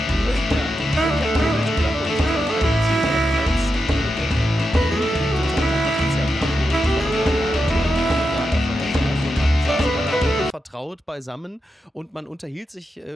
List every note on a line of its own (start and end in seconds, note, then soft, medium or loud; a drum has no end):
0.09 0.37 G1 medium
0.09 0.34 A2 medium
0.09 0.35 E3 medium
0.09 kick medium
0.09 snare soft
0.09 ride medium
0.36 0.50 A2 medium
0.36 0.50 E3 medium
0.36 snare soft
0.36 ride medium
0.50 0.70 A1 medium
0.50 0.77 A2 medium
0.50 0.77 F#3 loud
0.50 kick medium
0.50 snare loud
0.50 ride medium
0.78 0.93 C#2 medium
0.78 0.92 A2 medium
0.78 0.93 E3 medium
0.78 snare soft
0.78 ride medium
0.93 1.22 D2 medium
0.93 1.19 D3 medium
0.93 1.19 A3 medium
0.93 kick medium
0.93 snare soft
0.93 ride medium
0.97 1.12 E4 loud
1.10 1.23 D4 loud
1.21 1.35 D3 medium
1.21 1.35 A3 medium
1.21 snare soft
1.21 ride medium
1.25 1.37 A4 loud
1.35 1.64 A2 medium
1.35 1.61 D3 medium
1.35 1.61 B3 medium
1.35 1.54 E4 loud
1.35 kick medium
1.35 snare loud
1.35 ride medium
1.53 1.68 D4 medium
1.63 1.76 D3 medium
1.63 1.77 A3 medium
1.63 1.83 A4 medium
1.63 snare soft
1.63 ride medium
1.77 2.06 F#2 loud
1.77 2.03 D3 medium
1.77 2.03 A3 loud
1.77 kick medium
1.77 snare soft
1.77 ride medium
1.81 1.94 E4 loud
1.94 2.07 D4 medium
2.05 2.19 D3 medium
2.05 2.19 A3 medium
2.05 snare soft
2.05 ride medium
2.09 2.22 A4 medium
2.19 2.48 F#2 medium
2.19 2.46 D3 medium
2.19 2.46 B3 loud
2.19 kick loud
2.19 snare loud
2.19 ride medium
2.23 2.38 E4 loud
2.36 2.52 D4 loud
2.47 2.61 D3 medium
2.47 2.62 A3 loud
2.47 snare soft
2.47 ride medium
2.51 2.66 A4 medium
2.61 2.90 A1 medium
2.61 2.88 A2 medium
2.61 2.88 E3 medium
2.61 3.87 E4 loud
2.61 kick medium
2.61 snare soft
2.61 ride medium
2.89 3.03 A2 medium
2.89 3.04 E3 medium
2.89 snare soft
2.89 ride medium
3.03 3.32 C#2 loud
3.03 3.30 A2 medium
3.03 3.30 F#3 loud
3.03 kick medium
3.03 snare loud
3.03 ride medium
3.32 3.46 A2 medium
3.32 3.46 E3 medium
3.32 snare soft
3.32 ride medium
3.46 3.75 G1 medium
3.46 3.72 A2 medium
3.46 3.72 E3 medium
3.46 kick medium
3.46 snare soft
3.46 ride medium
3.74 3.88 A2 medium
3.74 3.88 E3 medium
3.74 snare soft
3.74 ride medium
3.88 4.07 A1 loud
3.88 4.15 A2 medium
3.88 4.15 F#3 medium
3.88 kick medium
3.88 snare loud
3.88 ride medium
4.17 4.27 C#2 medium
4.17 4.30 A2 medium
4.17 4.30 E3 medium
4.17 snare soft
4.17 ride medium
4.30 4.59 A1 loud
4.30 4.57 A2 medium
4.30 4.57 E3 medium
4.30 kick medium
4.30 snare soft
4.30 ride medium
4.59 4.72 A2 medium
4.59 4.72 E3 medium
4.59 snare soft
4.59 ride medium
4.73 5.02 E2 loud
4.73 4.99 A2 medium
4.73 4.99 F#3 loud
4.73 4.89 B4 loud
4.73 kick medium
4.73 snare loud
4.73 ride medium
4.91 5.34 A4 medium
5.01 5.14 A2 medium
5.01 5.14 E3 medium
5.01 snare soft
5.01 ride medium
5.15 5.44 C#2 medium
5.15 5.40 A2 medium
5.15 5.41 E3 loud
5.15 kick medium
5.15 snare soft
5.15 ride medium
5.33 5.45 F#4 loud
5.43 5.56 A2 medium
5.43 5.57 E3 medium
5.43 5.59 F#4 medium
5.43 snare soft
5.43 ride medium
5.57 5.86 C#2 medium
5.57 5.83 A2 medium
5.57 5.83 F#3 loud
5.57 kick medium
5.57 snare loud
5.57 ride medium
5.62 6.42 E4 loud
5.85 5.98 A2 medium
5.85 5.99 E3 medium
5.85 snare soft
5.85 ride medium
5.99 6.28 C#2 loud
5.99 6.25 A2 medium
5.99 6.25 E3 medium
5.99 kick medium
5.99 snare soft
5.99 ride medium
6.27 6.40 A2 medium
6.27 6.41 E3 medium
6.27 snare soft
6.27 ride medium
6.41 6.70 C#2 medium
6.41 6.67 A2 medium
6.41 6.67 F#3 medium
6.41 kick medium
6.41 snare loud
6.41 ride medium
6.70 6.83 A2 medium
6.70 6.83 E3 medium
6.70 6.89 E4 medium
6.70 snare soft
6.70 ride medium
6.84 7.12 G1 medium
6.84 7.09 A2 medium
6.84 7.10 E3 loud
6.84 6.99 G4 loud
6.84 kick medium
6.84 snare soft
6.84 ride medium
7.00 7.57 A4 medium
7.12 7.24 A2 medium
7.12 7.26 E3 medium
7.12 snare soft
7.12 ride medium
7.25 7.45 A1 medium
7.25 7.51 A2 medium
7.25 7.52 F#3 medium
7.25 kick medium
7.25 snare loud
7.25 ride medium
7.53 7.63 C#2 medium
7.53 7.67 A2 medium
7.53 7.67 E3 medium
7.53 7.72 D4 medium
7.53 snare soft
7.53 ride medium
7.68 7.97 E1 medium
7.68 7.94 E2 medium
7.68 7.94 B2 loud
7.68 7.83 E4 loud
7.68 kick medium
7.68 snare soft
7.68 ride medium
7.85 8.66 E4 loud
7.95 8.09 E2 medium
7.95 8.10 B2 medium
7.95 snare soft
7.95 ride medium
8.10 8.39 B1 medium
8.10 8.36 E2 loud
8.10 8.36 C#3 loud
8.10 kick medium
8.10 snare loud
8.10 ride medium
8.38 8.51 E2 medium
8.38 8.52 B2 medium
8.38 snare soft
8.38 ride medium
8.52 8.81 G#1 medium
8.52 8.78 E2 medium
8.52 8.78 B2 medium
8.52 kick medium
8.52 snare soft
8.52 ride medium
8.80 8.94 E2 medium
8.80 8.94 B2 medium
8.80 snare soft
8.80 ride medium
8.94 9.23 C#2 medium
8.94 9.21 E2 medium
8.94 9.21 C#3 medium
8.94 kick medium
8.94 snare loud
8.94 ride medium
9.22 9.36 E2 medium
9.22 9.36 B2 medium
9.22 snare soft
9.22 ride medium
9.36 9.66 D2 medium
9.36 9.63 D3 medium
9.36 9.63 A3 medium
9.36 kick medium
9.36 snare soft
9.36 ride medium
9.65 9.78 D3 medium
9.65 9.78 A3 medium
9.65 9.85 D5 loud
9.65 snare soft
9.65 ride medium
9.79 10.08 F#2 loud
9.79 10.05 D3 medium
9.79 10.05 B3 medium
9.79 kick medium
9.79 snare loud
9.79 ride medium
9.84 9.99 B4 loud
9.98 10.10 D5 medium
10.07 10.21 D3 medium
10.07 10.21 A3 medium
10.07 snare soft
10.07 ride medium
10.12 10.28 B4 loud
10.21 10.50 C2 loud
10.21 10.47 D3 medium
10.21 10.48 A3 medium
10.21 kick medium
10.21 snare soft
10.21 ride medium
10.26 10.41 A4 loud
10.40 10.50 F#4 medium